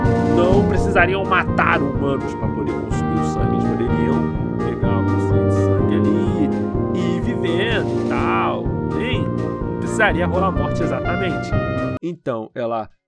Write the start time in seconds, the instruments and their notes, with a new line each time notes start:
Already playing: trombone section D4, woodwind section D4, cornet A#4, glockenspiel A#5, piccolo A#5
0.03 tuba A#1, euphonium A#3, concert bass drum, snare
0.28 french horn section A#3 D4 F4
0.40 euphonium G#3
0.52 tuba F2, concert bass drum, snare
0.76 euphonium A#3, french horn section A#3 D4 F4, cornet G#4
0.99 tuba D#2, cornet A#4, concert bass drum
1.23 french horn section A#3 D#4 G4, woodwind section G4 D#5, snare
1.47 tuba A#1, cornet C5, concert bass drum
1.71 french horn section A#3 D#4 G4, woodwind section G4 D#5, snare
1.95 tuba D2, cornet A#4, concert bass drum
2.19 french horn section A#3 F4 G#4, woodwind section G#4 F5, snare
2.43 tuba D2, concert bass drum
2.66 french horn section A#3 F4 G#4, cornet F4, woodwind section G#4 F5, snare
2.90 tuba D#2, cornet G4, concert bass drum
3.15 french horn section A#3 D#4 G4, woodwind section G4 D#5, snare
3.38 tuba A#1, concert bass drum
3.63 french horn section A#3 D#4 G4, woodwind section G4 D#5, cornet G#4, snare
3.86 tuba D#2, cornet A#4, concert bass drum
4.11 french horn section A#3 D#4 G4, woodwind section G4 D#5, snare
4.35 tuba A#1, concert bass drum
4.58 french horn section A#3 D#4 G4, woodwind section G4 D#5, cornet G#4, snare
4.82 tuba G2, french horn section A#3 D#4 G4, cornet A#4, concert bass drum
5.07 woodwind section G4 D#5, snare
5.30 tuba G2, cornet D5, concert bass drum
5.54 woodwind section G4 D#5, snare
5.77 tuba G#2, french horn section G#3 C4 F4, cornet C5, concert bass drum
6.02 woodwind section F4 C5, snare
6.14 cornet A#4
6.25 tuba G#2, french horn section G#3 C4 F4, cornet G#4, concert bass drum
6.50 woodwind section F4 C5, snare
6.62 cornet F4
6.74 tuba A#2, french horn section G3 D#4 G4, cornet C5, concert bass drum
6.98 woodwind section G4 D#5, snare
7.22 tuba A#2, euphonium F3, french horn section G3 D#4 G4, cornet A#4, concert bass drum
7.46 woodwind section G4 D#5, snare
7.70 tuba A#2, euphonium G3, french horn section A#3 D4 F4, concert bass drum, snare
7.94 woodwind section F4 D5
8.18 tuba A#2, euphonium F3, concert bass drum, snare
8.41 woodwind section F4 D5
8.64 tuba D#2, cornet A#4, concert bass drum
8.89 french horn section A#3 D#4 G4, woodwind section G4 D#5, snare
9.13 tuba A#1, cornet C5, concert bass drum
9.37 french horn section A#3 D#4 G4, woodwind section G4 D#5, snare
9.61 tuba A#1, cornet A#4, concert bass drum
9.85 french horn section G#3 D4 F4, woodwind section G#4 D5, snare
10.09 tuba F2, concert bass drum
10.32 french horn section G#3 D4 F4, cornet F4, woodwind section G#4 D5, snare
10.55 tuba B1, cornet D5, concert bass drum
10.80 french horn section G3 D4 F4, woodwind section G4 F5, snare
11.04 tuba B1, cornet F5, concert bass drum
11.28 french horn section G3 D4 F4, woodwind section G4 F5, snare
11.52 tuba C2, cornet D#5, concert bass drum
11.76 french horn section G3 C4 D#4, woodwind section G4 D#5, snare